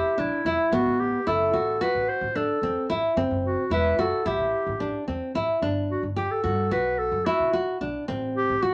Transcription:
Already playing: nylon-string guitar E4, clarinet G4
0.17 upright bass B1, nylon-string guitar D4, clarinet E4
0.45 upright bass E1, nylon-string guitar E4
0.72 upright bass A1, nylon-string guitar B3, clarinet F#4
0.86 upright bass A1
1.00 clarinet G4
1.27 upright bass F#1, nylon-string guitar E4, clarinet A4
1.53 upright bass A1, nylon-string guitar F#4
1.81 nylon-string guitar F#4, clarinet B4
1.95 upright bass A1
2.09 clarinet C5
2.21 upright bass A1
2.35 nylon-string guitar D4, clarinet A4
2.62 upright bass E2, nylon-string guitar C4
2.90 upright bass A1, nylon-string guitar E4
3.17 upright bass F#1, nylon-string guitar C4
3.31 upright bass F#1
3.45 clarinet F#4
3.70 upright bass E1, nylon-string guitar E4, clarinet B4
3.98 upright bass F#1, nylon-string guitar F#4, clarinet A4
4.25 upright bass A1, nylon-string guitar E4, clarinet G4
4.39 upright bass A1
4.67 upright bass A1
4.80 nylon-string guitar D4
5.08 upright bass E2, nylon-string guitar C4
5.35 upright bass A1, nylon-string guitar E4
5.62 upright bass G1, nylon-string guitar D4
5.91 clarinet F#4
6.03 upright bass G1
6.16 nylon-string guitar G4, clarinet G4
6.31 clarinet A4
6.44 upright bass G2, nylon-string guitar F#4
6.71 upright bass B1, nylon-string guitar F#4, clarinet B4
6.98 clarinet A4
7.12 upright bass F#2
7.26 nylon-string guitar E4, clarinet F#4
7.39 upright bass B2
7.53 nylon-string guitar F#4
7.81 upright bass B1, nylon-string guitar D4
8.08 upright bass A1, nylon-string guitar C4
8.36 clarinet G4
8.49 upright bass A1
8.62 clarinet F#4, nylon-string guitar F#4

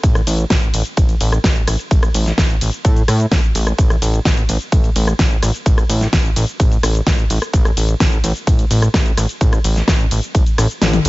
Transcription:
0.03 analog synth bass A1, kick, closed hi-hat, ride, shaker
0.15 cross-stick, closed hi-hat, shaker
0.27 analog synth bass A1, open hi-hat, ride, shaker
0.39 closed hi-hat, shaker
0.50 analog synth bass A1, kick, snare, closed hi-hat, ride, shaker
0.62 closed hi-hat, shaker
0.74 analog synth bass A1, open hi-hat, ride, shaker
0.85 closed hi-hat, shaker
0.97 analog synth bass A1, kick, closed hi-hat, ride, shaker
1.09 closed hi-hat, shaker
1.21 analog synth bass A1, open hi-hat, ride, shaker
1.32 cross-stick, closed hi-hat, shaker
1.44 analog synth bass A1, kick, snare, closed hi-hat, ride, shaker
1.56 closed hi-hat, shaker
1.68 analog synth bass A1, cross-stick, open hi-hat, ride, shaker
1.79 closed hi-hat, shaker
1.91 analog synth bass A1, kick, closed hi-hat, ride, shaker
2.03 cross-stick, closed hi-hat, shaker
2.14 analog synth bass A1, open hi-hat, ride, shaker
2.26 snare, closed hi-hat, shaker
2.38 analog synth bass A1, kick, snare, closed hi-hat, ride, shaker
2.50 closed hi-hat, shaker
2.61 analog synth bass A1, open hi-hat, ride, shaker
2.73 closed hi-hat, shaker
2.85 analog synth bass A2, kick, closed hi-hat, ride, shaker
2.96 closed hi-hat, shaker
3.08 analog synth bass A2, cross-stick, open hi-hat, ride, shaker
3.20 closed hi-hat, shaker
3.32 analog synth bass A1, kick, snare, closed hi-hat, ride, shaker
3.43 closed hi-hat, shaker
3.55 analog synth bass A1, open hi-hat, ride, shaker
3.67 cross-stick, closed hi-hat, shaker
3.78 analog synth bass A1, kick, closed hi-hat, ride, shaker
3.90 cross-stick, closed hi-hat, shaker
4.02 analog synth bass A1, open hi-hat, ride, shaker
4.14 closed hi-hat, shaker
4.25 analog synth bass A1, kick, snare, closed hi-hat, ride, shaker
4.37 closed hi-hat, shaker
4.49 analog synth bass A1, open hi-hat, ride, shaker
4.61 closed hi-hat, shaker
4.72 analog synth bass A1, kick, closed hi-hat, ride, shaker
4.84 closed hi-hat, shaker
4.96 analog synth bass A1, open hi-hat, ride, shaker
5.08 cross-stick, closed hi-hat, shaker
5.19 analog synth bass A1, kick, snare, closed hi-hat, ride, shaker
5.31 closed hi-hat, shaker
5.42 analog synth bass A1, cross-stick, open hi-hat, ride, shaker
5.54 closed hi-hat, shaker
5.66 analog synth bass A1, kick, closed hi-hat, ride, shaker
5.78 cross-stick, closed hi-hat, shaker
5.89 analog synth bass A1, open hi-hat, ride, shaker
6.01 snare, closed hi-hat, shaker
6.13 analog synth bass A1, kick, snare, closed hi-hat, ride, shaker
6.25 closed hi-hat, shaker
6.36 analog synth bass A1, open hi-hat, ride, shaker
6.48 closed hi-hat, shaker
6.60 analog synth bass A1, kick, closed hi-hat, ride, shaker
6.72 closed hi-hat, shaker
6.83 analog synth bass A1, cross-stick, open hi-hat, ride, shaker
6.95 closed hi-hat, shaker
7.07 analog synth bass A1, kick, snare, closed hi-hat, ride, shaker
7.18 closed hi-hat, shaker
7.30 analog synth bass A1, open hi-hat, ride, shaker
7.42 cross-stick, closed hi-hat, shaker
7.53 analog synth bass A1, kick, closed hi-hat, ride, shaker
7.65 cross-stick, closed hi-hat, shaker
7.77 analog synth bass A1, open hi-hat, ride, shaker
7.89 closed hi-hat, shaker
8.00 analog synth bass A1, kick, snare, closed hi-hat, ride, shaker
8.12 closed hi-hat, shaker
8.24 analog synth bass A1, open hi-hat, ride, shaker
8.36 closed hi-hat, shaker
8.47 analog synth bass A1, kick, closed hi-hat, ride, shaker
8.59 closed hi-hat, shaker
8.71 analog synth bass A1, open hi-hat, ride, shaker
8.82 cross-stick, closed hi-hat, shaker
8.94 analog synth bass A1, kick, snare, closed hi-hat, ride, shaker
9.06 closed hi-hat, shaker
9.17 analog synth bass A1, cross-stick, open hi-hat, ride, shaker
9.29 closed hi-hat, shaker
9.41 analog synth bass A1, kick, closed hi-hat, ride, shaker
9.53 cross-stick, closed hi-hat, shaker
9.64 analog synth bass A1, open hi-hat, ride, shaker
9.76 snare, closed hi-hat, shaker
9.88 analog synth bass A1, kick, snare, closed hi-hat, ride, shaker
10.00 closed hi-hat, shaker
10.11 analog synth bass A1, open hi-hat, ride, shaker
10.23 closed hi-hat, shaker
10.35 analog synth bass A1, kick, closed hi-hat, ride, shaker
10.46 closed hi-hat, shaker
10.58 analog synth bass A1, cross-stick, open hi-hat, ride, shaker
10.70 closed hi-hat, shaker
10.82 analog synth bass A1, snare, closed hi-hat, high tom, ride, shaker
10.93 closed hi-hat, high tom, shaker
11.05 analog synth bass A1, open hi-hat, ride

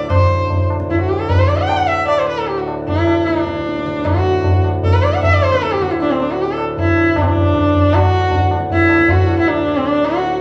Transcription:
0.09 harmonium D2 A2, sarangi C5, tabla na, tabla ge
0.50 tabla tin, tabla ge
0.70 tabla na
0.80 tabla ke
0.90 sarangi E4, tabla tin, tabla ge
1.00 sarangi F#4
1.09 sarangi G4
1.19 sarangi A4
1.29 sarangi B4, tabla tin, tabla ge
1.39 sarangi C5
1.48 sarangi D5, tabla na
1.58 sarangi F#5
1.68 sarangi G5, tabla na
1.77 sarangi F#5
1.87 sarangi E5
2.08 sarangi D5, tabla na
2.18 sarangi C5
2.28 sarangi B4
2.38 sarangi A4
2.47 sarangi G4, tabla tin
2.58 sarangi F#4
2.68 tabla na
2.88 sarangi E4, tabla tin, tabla ge
3.07 tabla na
3.27 sarangi D4, tabla te
3.37 tabla te
3.47 tabla ke
3.57 tabla te
3.66 tabla te
3.76 tabla te
3.86 tabla ke
3.96 tabla te
4.05 sarangi F#4, tabla na, tabla ge
4.44 tabla tin, tabla ge
4.64 tabla na
4.83 sarangi A4, tabla tin, tabla ge
4.94 sarangi B4
5.03 sarangi D5
5.14 sarangi F#5
5.23 sarangi E5, tabla tin, tabla ge
5.33 sarangi D5
5.42 sarangi C5, tabla na
5.52 sarangi B4, tabla ke
5.62 sarangi A4, tabla te
5.72 sarangi G4, tabla te
5.82 sarangi F#4, tabla ke
5.91 sarangi E4, tabla te
5.98 sarangi D4 E4, tabla te
6.11 sarangi C4
6.20 sarangi D4, tabla te
6.32 sarangi F#4
6.39 sarangi G4, tabla tin
6.52 sarangi A4
6.58 tabla na
6.77 sarangi E4, tabla tin, tabla ge
6.97 tabla na
7.16 sarangi D4, tabla na, tabla ge
7.22 sarangi C4
7.28 sarangi D4
7.35 tabla ge
7.55 tabla na, tabla ge
7.74 tabla ge
7.93 harmonium D2 A2, sarangi F#4, tabla na, tabla ge
8.31 tabla tin, tabla ge
8.51 tabla na
8.60 tabla ke
8.70 sarangi E4, tabla tin, tabla ge
8.89 tabla na
8.99 tabla ke
9.08 sarangi F#4, tabla tin, tabla ge
9.27 tabla na
9.37 sarangi E4, tabla ke
9.47 sarangi D4, tabla na
9.77 sarangi C4
9.85 sarangi D4, tabla te
10.05 sarangi F#4, tabla te
10.24 tabla tin

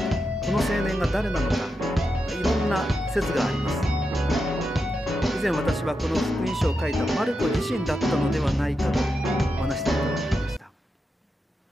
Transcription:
Already playing: upright bass A2, clean electric guitar A2 G3 C#4 F#4
0.00 electric slide guitar E5
0.11 upright bass E1, muted clean electric guitar stroke, kick, closed hi-hat
0.42 upright bass C#2, muted clean electric guitar stroke, snare, closed hi-hat
0.56 upright bass G#1, clean electric guitar E3 D4 G#4 C#5, electric slide guitar D5, snare, closed hi-hat
0.74 electric slide guitar B4
0.88 electric slide guitar G4, muted clean electric guitar stroke, closed hi-hat
1.04 upright bass G#1, electric slide guitar B4, muted clean electric guitar stroke, kick, snare, closed hi-hat
1.21 electric slide guitar B4
1.34 upright bass G#1, clean electric guitar E3 D4 G#4 C#5, closed hi-hat
1.50 upright bass G#1, muted clean electric guitar stroke, kick, snare, closed hi-hat
1.80 clean electric guitar E3 D4 G#4 C#5, upright piano F#3 B3 C#4 D4 G#4, closed hi-hat
1.96 upright bass E1, electric slide guitar F#5, muted clean electric guitar stroke, kick, closed hi-hat
2.15 electric slide guitar C#5
2.28 upright bass G#1, electric slide guitar B4, muted clean electric guitar stroke, closed hi-hat
2.43 upright bass D2, clean electric guitar E3 D4 G#4 C#5, electric slide guitar F#5, snare, closed hi-hat
2.59 electric slide guitar C#5
2.74 upright piano F#3 B3 C#4 D4 G#4, electric slide guitar B4, muted clean electric guitar stroke, snare, closed hi-hat
2.90 upright bass G#1, electric slide guitar F#5, muted clean electric guitar stroke, kick, closed hi-hat
3.07 electric slide guitar C#5
3.21 upright bass B1, clean electric guitar E3 D4 G#4 C#5, electric slide guitar B4, closed hi-hat
3.36 upright bass C#2, electric slide guitar G#4, muted clean electric guitar stroke, snare, closed hi-hat
3.66 upright bass E2, clean electric guitar E3 D4 G#4 C#5, upright piano F#3 B3 C#4 D4 G#4, closed hi-hat
3.83 upright bass D2, electric slide guitar F#5, muted clean electric guitar stroke, kick, closed hi-hat
4.02 electric slide guitar C#5
4.11 upright bass C#2, upright piano F#3 B3 C#4 D4 G#4, muted clean electric guitar stroke, closed hi-hat
4.17 electric slide guitar B4
4.28 upright bass G#1, clean electric guitar E3 D4 G#4 C#5, snare, closed hi-hat
4.33 electric slide guitar F#5
4.47 electric slide guitar C#5
4.58 upright piano F#3 B3 C#4 D4 F#4, muted clean electric guitar stroke, closed hi-hat
4.63 electric slide guitar B4
4.75 upright bass G#1, electric slide guitar F#5, muted clean electric guitar stroke, kick, closed hi-hat
4.94 electric slide guitar C#5
5.06 upright bass G#1, clean electric guitar E3 D4 G#4 C#5, electric slide guitar B4, closed hi-hat
5.21 upright bass G#1, electric slide guitar B4, muted clean electric guitar stroke, kick, snare, closed hi-hat
5.53 clean electric guitar E3 D4 G#4 C#5, closed hi-hat
5.66 upright bass B1, upright piano F#3 A3 C#4 D#4 G#4, muted clean electric guitar stroke, kick, closed hi-hat
5.98 upright bass D#2, muted clean electric guitar stroke, snare, closed hi-hat
6.14 upright bass A1, clean electric guitar B2 A3 D#4 G#4, snare, closed hi-hat
6.46 electric slide guitar B5, muted clean electric guitar stroke, closed hi-hat
6.61 upright bass D#2, electric slide guitar A#5, muted clean electric guitar stroke, kick, closed hi-hat
6.79 electric slide guitar A5
6.93 upright bass F#2, clean electric guitar B2 A3 D#4 G#4, electric slide guitar G5, closed hi-hat
7.07 upright bass G#2, electric slide guitar D5, muted clean electric guitar stroke, snare, closed hi-hat
7.26 electric slide guitar B4
7.39 upright bass B2, clean electric guitar B2 A3 D#4 G#4, electric slide guitar A4, snare, closed hi-hat
7.54 upright bass A1, electric slide guitar G4, muted clean electric guitar stroke, kick, closed hi-hat
7.72 electric slide guitar E4
7.86 upright bass F#2, electric slide guitar E4, muted clean electric guitar stroke, closed hi-hat
8.01 upright bass C#2, clean electric guitar A2 G3 C#4 F#4, snare, closed hi-hat
8.32 muted clean electric guitar stroke, snare, closed hi-hat
8.47 upright bass C#2, muted clean electric guitar stroke, kick, snare, closed hi-hat
8.78 upright bass C#2, clean electric guitar A2 G3 C#4 F#4, closed hi-hat
8.94 upright bass C#2, electric slide guitar G5, muted clean electric guitar stroke, kick, snare, closed hi-hat
9.24 clean electric guitar A2 G3 C#4 F#4, upright piano F#3 B3 C#4 D4 G#4, electric slide guitar G5, closed hi-hat
9.39 upright bass E1, muted clean electric guitar stroke, kick, closed hi-hat
9.57 electric slide guitar E5
9.70 upright bass G#1, muted clean electric guitar stroke, closed hi-hat
9.85 upright bass D2, clean electric guitar E3 D4 G#4 C#5, upright piano F#3 B3 C#4 D4 G#4, electric slide guitar D5, snare, closed hi-hat
10.16 muted clean electric guitar stroke, snare, closed hi-hat
10.31 upright bass G#1, electric slide guitar B4, muted clean electric guitar stroke, kick, snare, closed hi-hat
10.48 electric slide guitar B4

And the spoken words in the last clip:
この青年が誰なのかいろんな説があります。以前私はこの福音書を書いたマルコ自身だったのではないかとお話したことがありました。